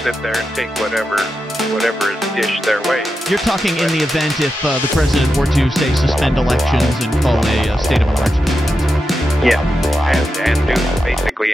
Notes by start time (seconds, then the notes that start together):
Already playing: D2 D3 A3 D4 E5, riser
0.14 closed hi-hat
0.34 snare, closed hi-hat
0.55 closed hi-hat
0.76 snare, closed hi-hat
0.97 closed hi-hat
1.18 snare, closed hi-hat
1.50 closed hi-hat
1.55 closed hi-hat
1.59 A3 A4, snare, closed hi-hat
1.80 snare, closed hi-hat
2.01 snare, closed hi-hat
2.22 G3 G4, snare, closed hi-hat
2.43 snare, closed hi-hat
2.64 snare, closed hi-hat
2.84 F3 F4, snare, closed hi-hat
3.05 snare
3.17 closed hi-hat
3.21 closed hi-hat
3.26 snare, closed hi-hat
3.37 snare
3.47 snare, closed hi-hat
3.58 snare
3.68 snare, closed hi-hat
3.79 snare
3.89 snare, closed hi-hat
4.00 snare
4.09 snare, closed hi-hat, reverse cymbal
4.21 snare
4.30 snare, closed hi-hat
4.42 snare
4.62 high tom
4.72 mid tom
4.83 mid tom
4.93 D2 D3 D4 E4 F4, kick, closed hi-hat, crash
5.14 snare, closed hi-hat
5.25 closed hi-hat
5.34 E1, closed hi-hat
5.46 D2, closed hi-hat
5.55 closed hi-hat
5.76 snare, closed hi-hat
5.87 D2
5.97 closed hi-hat
6.08 D2
6.18 closed hi-hat
6.29 E1
6.50 D2, closed hi-hat
6.59 closed hi-hat
6.80 snare, closed hi-hat
6.92 closed hi-hat
7.01 closed hi-hat
7.12 D2, closed hi-hat
7.22 closed hi-hat
7.33 D2
7.43 snare, closed hi-hat
7.64 F1, kick, closed hi-hat
7.84 D2, closed hi-hat
7.96 kick
8.17 closed hi-hat
8.26 D2, kick, closed hi-hat
8.47 snare, closed hi-hat
8.58 closed hi-hat
8.68 E1, closed hi-hat
8.79 D2, closed hi-hat
8.89 closed hi-hat
9.09 snare, closed hi-hat
9.21 D2
9.30 closed hi-hat
9.42 D2
9.51 closed hi-hat
9.62 E1
9.83 D2, closed hi-hat
9.93 closed hi-hat
10.14 snare, closed hi-hat
10.25 closed hi-hat
10.34 closed hi-hat
10.46 D2, closed hi-hat
10.55 closed hi-hat
10.67 F1
10.76 snare, closed hi-hat
10.97 kick, closed hi-hat
11.18 closed hi-hat